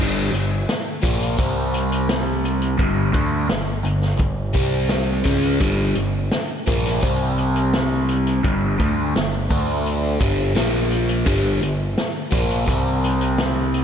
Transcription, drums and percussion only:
0.34 closed hi-hat
0.69 snare, closed hi-hat
1.03 kick, closed hi-hat
1.22 closed hi-hat
1.39 kick, closed hi-hat
1.74 closed hi-hat
1.92 closed hi-hat
2.09 snare, closed hi-hat
2.45 closed hi-hat
2.62 closed hi-hat
2.79 kick, closed hi-hat
3.14 kick, closed hi-hat
3.49 snare, closed hi-hat
3.85 closed hi-hat
4.02 snare
4.18 kick, closed hi-hat
4.55 kick, closed hi-hat
4.89 snare, closed hi-hat
5.24 kick, closed hi-hat
5.43 closed hi-hat
5.61 kick, closed hi-hat
5.95 closed hi-hat
6.31 snare, closed hi-hat
6.67 kick, closed hi-hat
6.86 snare, closed hi-hat
7.03 kick, closed hi-hat
7.38 closed hi-hat
7.56 closed hi-hat
7.73 snare, closed hi-hat
8.09 closed hi-hat
8.27 closed hi-hat
8.45 kick, closed hi-hat
8.80 kick, closed hi-hat
9.16 snare, closed hi-hat
9.51 kick, closed hi-hat
9.86 closed hi-hat
10.21 kick, closed hi-hat
10.56 snare, closed hi-hat
10.91 closed hi-hat
11.09 closed hi-hat
11.26 kick, closed hi-hat
11.62 closed hi-hat
11.97 snare, closed hi-hat
12.32 kick, closed hi-hat
12.51 closed hi-hat
12.68 kick, closed hi-hat
13.04 closed hi-hat
13.21 closed hi-hat
13.38 snare, closed hi-hat
13.74 closed hi-hat

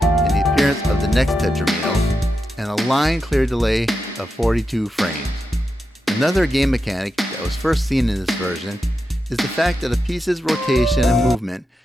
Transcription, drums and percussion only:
0.02 kick, closed hi-hat
0.18 closed hi-hat
0.29 kick, closed hi-hat
0.46 closed hi-hat
0.58 snare, closed hi-hat
0.73 closed hi-hat
0.85 kick, closed hi-hat
1.00 closed hi-hat
1.12 kick, closed hi-hat
1.28 closed hi-hat
1.40 closed hi-hat
1.55 closed hi-hat
1.67 snare, closed hi-hat
1.83 closed hi-hat
1.95 kick, open hi-hat
2.10 kick, closed hi-hat
2.22 kick, closed hi-hat
2.38 closed hi-hat
2.50 closed hi-hat
2.65 closed hi-hat
2.78 snare, closed hi-hat
2.93 closed hi-hat
3.05 kick, closed hi-hat
3.20 closed hi-hat
3.32 kick, closed hi-hat
3.48 closed hi-hat
3.60 kick, closed hi-hat
3.76 closed hi-hat
3.88 snare, closed hi-hat
4.03 closed hi-hat
4.16 closed hi-hat
4.31 closed hi-hat
4.43 kick, closed hi-hat
4.58 closed hi-hat
4.70 closed hi-hat
4.86 closed hi-hat
4.98 snare, closed hi-hat
5.13 closed hi-hat
5.25 kick, closed hi-hat
5.41 closed hi-hat
5.53 kick, closed hi-hat
5.68 closed hi-hat
5.80 closed hi-hat
5.95 closed hi-hat
6.07 snare, closed hi-hat
6.23 closed hi-hat
6.35 kick, closed hi-hat
6.51 closed hi-hat
6.62 kick, closed hi-hat
6.78 closed hi-hat
6.90 closed hi-hat
7.06 closed hi-hat
7.18 snare, closed hi-hat
7.33 closed hi-hat
7.45 kick, closed hi-hat
7.60 closed hi-hat
7.73 kick, closed hi-hat
7.88 closed hi-hat
8.00 kick, closed hi-hat
8.16 closed hi-hat
8.28 snare, closed hi-hat
8.44 closed hi-hat
8.56 closed hi-hat
8.71 closed hi-hat
8.83 kick, closed hi-hat
8.98 closed hi-hat
9.10 kick, closed hi-hat
9.26 closed hi-hat
9.38 snare, closed hi-hat
9.54 closed hi-hat
9.66 kick, closed hi-hat
9.81 closed hi-hat
9.93 kick, closed hi-hat
10.09 closed hi-hat
10.21 closed hi-hat
10.36 closed hi-hat
10.48 snare, closed hi-hat
10.64 closed hi-hat
10.76 kick, closed hi-hat
10.91 kick, closed hi-hat
11.03 kick, closed hi-hat, crash
11.19 closed hi-hat
11.30 closed hi-hat

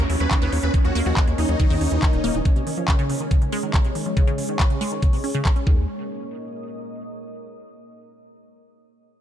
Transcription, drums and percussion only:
0.10 open hi-hat
0.31 kick, clap, closed hi-hat
0.42 closed hi-hat
0.52 open hi-hat
0.63 closed hi-hat
0.74 kick, closed hi-hat
0.85 closed hi-hat
0.95 open hi-hat
1.06 closed hi-hat
1.17 kick, clap, closed hi-hat
1.28 closed hi-hat
1.38 open hi-hat
1.49 closed hi-hat
1.60 kick, closed hi-hat
1.70 open hi-hat
1.81 open hi-hat
1.92 closed hi-hat
2.02 kick, clap, closed hi-hat
2.13 closed hi-hat
2.24 open hi-hat
2.35 closed hi-hat
2.45 kick, closed hi-hat
2.56 closed hi-hat
2.67 open hi-hat
2.77 closed hi-hat
2.88 kick, clap, closed hi-hat
2.99 closed hi-hat
3.10 open hi-hat
3.20 closed hi-hat
3.31 kick, closed hi-hat
3.42 closed hi-hat
3.52 open hi-hat
3.63 closed hi-hat
3.74 kick, clap, closed hi-hat
3.85 closed hi-hat
3.95 open hi-hat
4.06 closed hi-hat
4.17 kick, closed hi-hat
4.27 closed hi-hat
4.38 open hi-hat
4.49 closed hi-hat
4.60 kick, clap, closed hi-hat
4.70 closed hi-hat
4.81 open hi-hat
5.02 kick, closed hi-hat
5.13 open hi-hat
5.24 open hi-hat
5.35 closed hi-hat
5.45 kick, clap, closed hi-hat
5.56 closed hi-hat
5.67 kick

